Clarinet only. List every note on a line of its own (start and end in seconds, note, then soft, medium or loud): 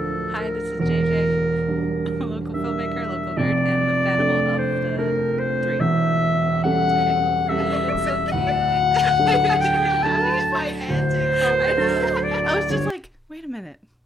0.00 0.41 A4 medium
0.39 0.80 A#4 medium
0.81 2.23 A#4 loud
2.54 3.39 E5 medium
3.37 4.59 D5 loud
4.58 4.97 C5 medium
4.98 5.40 A#4 medium
5.39 5.82 C5 loud
5.80 6.63 E5 loud
6.64 7.50 F#5 loud
7.49 8.31 E5 loud
8.32 9.62 F#5 loud
9.61 10.04 G5 loud
10.03 10.60 A5 loud
10.89 12.25 C5 loud
12.23 12.72 D5 medium
12.70 12.90 C#5 medium